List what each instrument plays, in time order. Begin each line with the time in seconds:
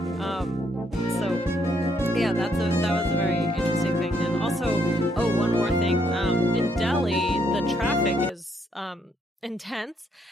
Already playing: tuba F2, woodwind section C4 A4, flute section F4, trumpet section F4
0.05 french horn section F3 A3 C4
0.22 french horn section F3 A3 C4, trombone section A3 C4
0.40 tuba C2, concert bass drum, snare
0.58 french horn section F3 A3 C4
0.74 french horn section F3 A3 C4, trombone section A3 C4
0.92 tuba A#1, trombone section F3 C#4, woodwind section F4 C#5, flute section A#4, trumpet section A#4, concert bass drum, snare, crash
1.10 french horn section F3 A#3 C#4
1.28 french horn section F3 A#3 C#4, flute section C5, trumpet section C5, snare
1.45 tuba F2, trumpet section C#5, flute section C#5, concert bass drum, snare
1.63 french horn section F3 A#3 C#4, trumpet section D#5, flute section D#5, snare
1.81 french horn section F3 A#3 C#4, snare
1.98 tuba A#1, trumpet section C#5, flute section C#5, concert bass drum, snare
2.17 french horn section F3 A#3 C#4
2.33 french horn section F3 A#3 C#4, trumpet section C5, flute section C5, snare
2.51 tuba F2, trumpet section C#5, flute section C#5, concert bass drum, snare
2.69 french horn section F3 A#3 C#4, trumpet section D#5, flute section D#5
2.87 french horn section F3 A#3 C#4, trumpet section F5, flute section F5
3.05 tuba A1, trombone section F3 C4, woodwind section F4 C5, concert bass drum, snare, crash
3.23 french horn section F3 C4 F4
3.40 french horn section F3 C4 F4, snare
3.58 tuba A1, flute section C5, trumpet section C5, concert bass drum, snare
3.76 french horn section F3 C4 F4, snare
3.93 french horn section F3 C4 F4, flute section C#5, trumpet section C#5, snare
4.11 tuba A1, flute section C5, trumpet section C5, concert bass drum, snare
4.29 french horn section F3 C4 F4
4.46 french horn section F3 C4 F4, trumpet section C#5, flute section C#5, snare
4.64 tuba A1, trumpet section C5, flute section C5, concert bass drum, snare
4.82 french horn section F3 C4 F4
4.99 french horn section F3 C4 F4, trumpet section A4, flute section A4
5.17 tuba A#1, trombone section F3 A#3, woodwind section F4 A#4, flute section C#5, trumpet section C#5, concert bass drum, snare, crash
5.35 french horn section A#3 C#4 F4
5.52 french horn section A#3 C#4 F4, trumpet section D#5, flute section D#5, snare
5.69 tuba F2, trumpet section F5, flute section F5, concert bass drum, snare
5.87 french horn section A#3 C#4 F4, trumpet section F#5, flute section F#5, snare
6.05 french horn section A#3 C#4 F4, snare
6.22 tuba A#1, trumpet section F5, flute section F5, concert bass drum, snare
6.40 french horn section A#3 C#4 F4
6.57 french horn section A#3 C#4 F4, trumpet section D#5, flute section D#5, snare
6.75 tuba F2, flute section F5, trumpet section F5, concert bass drum, snare
6.92 french horn section A#3 C#4 F4, trumpet section G#5, flute section G#5
7.10 french horn section A#3 C#4 F4, trumpet section A#5, flute section A#5
7.28 tuba C#2, trombone section F3 A#3, woodwind section F4 A#4, concert bass drum, snare, crash
7.45 french horn section A#3 C#4 F4
7.63 french horn section A#3 C#4 F4, snare
7.82 tuba C#2, trumpet section F5, flute section F5, concert bass drum, snare
7.99 french horn section A#3 C#4 F4, snare
8.17 french horn section A#3 C#4 F4, trumpet section F#5, flute section F#5, snare